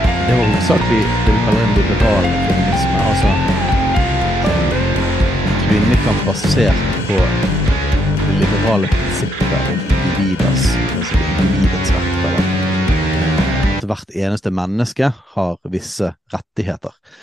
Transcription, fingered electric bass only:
\new Staff \with { instrumentName = "Fingered electric bass" } { \clef bass \time 4/4 \key f \lydian \tempo 4 = 121 f,8 bes,,8 f,8 bes,,8 bes,,8 bes,,8 bes,,8 e,,8 | f,,4 f,,8 c,8 f,,8 f,,8 f,,8 f,,8 | c,8 f,,8 c,8 f,,8 f,,8 f,,8 f,,8 f,,8 | g,,8 r8 g,,8 f,,8 r8 bes,,8 g,,8 cis,8 |
g,,8 g,,8 g,,8 r8 f,,8 r8 c,8 r8 | c,8 r8 c,8 bes,,8 r8 ees,8 c,8 fis,8 | f,4 fis,4 ees,4 c,8 g,8 | }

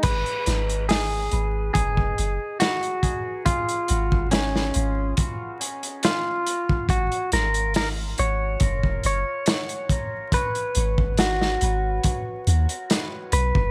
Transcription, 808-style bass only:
\new Staff \with { instrumentName = "808-style bass" } { \clef bass \time 4/4 \key gis \minor \tempo 4 = 70 gis,,16 r16 gis,,4 gis,,8 fis,,8 fis,,16 r4 r16 | r8 gis,,4 gis,,8 r2 | gis,,16 r16 gis,,4 gis,,8 fis,,8 fis,,16 r4 r16 | r8 gis,,4 gis,,8 r8 dis,16 r8. b,,16 fis,,16 | }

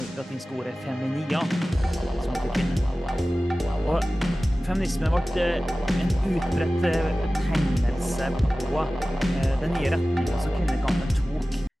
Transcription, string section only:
\new Staff \with { instrumentName = "String section" } { \time 4/4 \key f \minor \tempo 4 = 144 << { ees''1 | f''1~ | f''1 | g''1~ |
g''1 | f''1~ | f''1 | } \\ { <aes, ees c' aes'>1 | <f c' g' aes'>1~ | <f c' g' aes'>1~ | <f c' g' aes'>1~ |
<f c' g' aes'>1~ | <f c' g' aes'>1~ | <f c' g' aes'>1 | } >> }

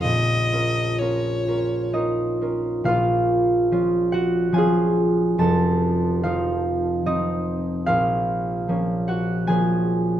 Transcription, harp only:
\new Staff \with { instrumentName = "Harp" } { \time 3/4 \key bes \minor \tempo 4 = 71 << { r2 <ees' ees''>4 | <f' f''>4. <ges' ges''>8 <aes' aes''>4 | <a' a''>4 <f' f''>4 <ees' ees''>4 | <f' f''>4. <ges' ges''>8 <aes' aes''>4 | } \\ { <bes,, f'>8 <des' f' bes'>8 <des' f' bes'>8 <des' f' bes'>8 <des' f' bes'>8 <des' f' bes'>8 | <bes,, bes,>4 <f des' f'>4 <f des' f'>4 | <f,, f,>4 <f c' ees'>4 <f c'>4 | <bes,, bes,>4 <f bes des'>4 <f bes des'>4 | } >> }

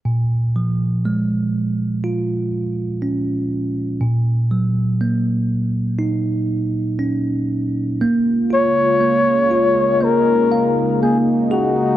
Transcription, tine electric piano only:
\new Staff \with { instrumentName = "Tine electric piano" } { \time 4/4 \key bes \minor \tempo 4 = 60 bes,8 f8 aes4 f'4 des'4 | bes,8 ges8 bes4 ees'4 des'4 | bes8 f'8 bes8 f'8 bes8 f''8 bes8 aes'8 | }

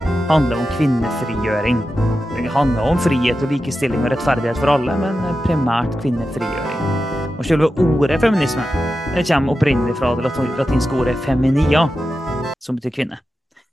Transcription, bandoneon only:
\new Staff \with { instrumentName = "Bandoneon" } { \time 3/4 \key e \phrygian \tempo 4 = 187 << { f''8. f''8. d''4 r8 | e''4 b'4. e''16 d''16 | c''8 a'16 c''16 e''8 d''4 c''16 d''16 | c''2 r8 e''16 d''16 |
c''8 a'16 d''8. e''8 f''8. d''16 | b'2~ b'8 r8 | r8. r32 d''32 c''8 d''16 f''8. e''8~ | e''4. r4. |
r4 dis''8 fis''16 a''8. gis''8~ | gis''4. r4 e''16 d''16 | b'8 gis'16 b'16 d''8 e''4 f''16 e''16 | d''2 r8 e''16 d''16~ |
d''8 c''16 a'16 c''8 d''8 e''8 a''8 | } \\ { c''8. c''8. <f' g'>4. | <gis' b'>4 <e' gis'>4. r8 | e'4. b'4. | <f' a'>2 r4 |
<f' a'>8. <f' a'>4~ <f' a'>16 <a' d''>4 | <e' gis'>2~ <e' gis'>8 r8 | r4. r16 <a' c''>8. <g' b'>8~ | <g' b'>4. r4. |
r4. r16 <dis'' fis''>8. <b' e''>8~ | <b' e''>4. r4. | <e' gis'>4. <gis' b'>4. | <f' b'>2 r8. a'16~ |
a'4 <e' gis'>4. <c'' e''>8 | } >> }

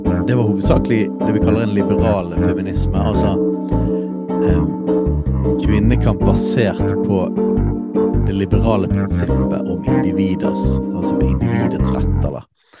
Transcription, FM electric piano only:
\new Staff \with { instrumentName = "FM electric piano" } { \time 4/4 \key c \dorian \tempo 4 = 78 <g c' d' ees' a'>8. <g c' d' ees' a'>8. <g c' d' ees' a'>8. <g c' d' ees' a'>16 r8 <g c' d' ees' a'>4 | <fis c' d' ees' a'>8. <fis c' d' ees' a'>8. <fis c' d' ees' a'>8. <fis c' d' ees' a'>16 r8 <fis c' d' ees' a'>4 | <g bes d' f' a'>8. <g bes d' f' a'>8. <g bes d' f' a'>8. <g bes d' f' a'>16 r8 <g bes d' f' a'>4 | <g c' d' ees' bes'>8. <g c' d' ees' bes'>8. <g c' d' ees' bes'>8. <g c' d' ees' bes'>16 r8 <g c' d' ees' a'>4 | }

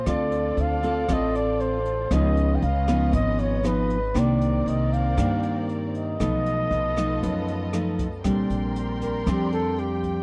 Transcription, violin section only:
\new Staff \with { instrumentName = "Violin section" } { \time 4/4 \key bes \major \tempo 4 = 117 << { <c' a' d''>1 | <des' ces'' ees''>1 | <c' bes' d''>1 | <b a' dis''>1 |
<bes' g'' c'''>1 | } \\ { f'1~ | f'1 | r1 | eis'1 |
d''1 | } >> }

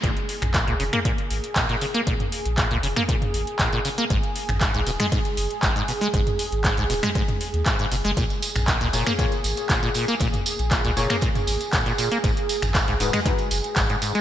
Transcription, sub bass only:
\new Staff \with { instrumentName = "Sub bass" } { \clef bass \time 4/4 \key bes \phrygian \tempo 4 = 118 bes,,16 r8 bes,,16 r16 des,16 f,,16 r8. aes,,16 r16 bes,,16 r8. | bes,,16 r8 bes,,16 r16 des,16 f,,16 r8. aes,,16 r16 bes,,16 r8. | aes,,16 r8 aes,,16 r16 ces,16 ees,,16 r8. ges,,16 r16 aes,,16 r8. | aes,,16 r8 aes,,16 r16 ces,16 ees,,16 r4 ees,16 r8 ges,,16 ges,,16 |
bes,,16 r8 bes,,16 r16 des,16 f,,16 r8. aes,,16 r16 bes,,16 r8. | bes,,16 r8 bes,,16 r16 des,16 f,,16 r8. aes,,16 r16 bes,,16 r8. | aes,,16 r8 aes,,16 r16 ces,16 ees,,16 r8. ges,,16 r16 aes,,16 r8. | }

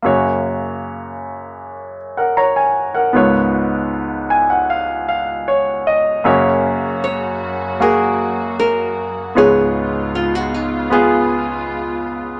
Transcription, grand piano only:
<<
  \new Staff \with { instrumentName = "Grand piano" } { \time 4/4 \key ges \major \tempo 4 = 77 << { r2 r8. <bes' ges''>16 <des'' bes''>16 aes''8 <bes' ges''>16~ | <bes' ges''>16 r4 r16 aes''16 ges''16 f''8 f''8 des''8 ees''8 | r1 | r1 | } \\ { <bes ges' des''>1 | <ces' f' des''>1 | <bes ges' des''>2 <bes ges' aes'>2 | <ces' f' des''>2 <ces' f' aes'>2 | } >> }
  \new Staff \with { instrumentName = "Grand piano" } { \clef bass \time 4/4 \key ges \major <ges, des>1 | <des, aes,>1 | <ges, des>1 | <des, aes,>1 | }
>>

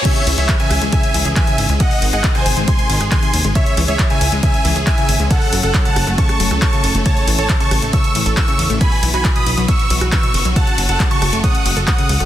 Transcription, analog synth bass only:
\new Staff \with { instrumentName = "Analog synth bass" } { \clef bass \time 4/4 \key cis \minor \tempo 4 = 137 r8 cis,16 cis,16 r8 cis,16 cis,16 r8 cis,16 cis,16 r8 gis,,16 cis,16 | r8 gis,,16 gis,,16 r8 gis,,16 gis,,16 r8 gis,,16 gis,,16 r8 dis,16 gis,,16 | r8 cis,16 cis,16 r8 cis,16 cis,16 r8 cis,16 cis,16 r8 gis,,16 cis,16 | r8 fis,,16 fis,,16 r8 fis,,16 fis,,16 r8 fis,,16 cis,16 r8 fis,,16 fis,,16 |
r8 a,,16 a,,16 r8 a,,16 a,,16 r8 a,,16 a,,16 r8 e,16 a,,16 | r8 b,,16 b,,16 r8 b,,16 b,,16 r8 b,,16 b,,16 r8 fis,,16 b,,16 | r8 fis,,16 fis,,16 r8 fis,,16 fis,,16 r8 fis,,16 fis,,16 r8 cis,16 fis,,16 | }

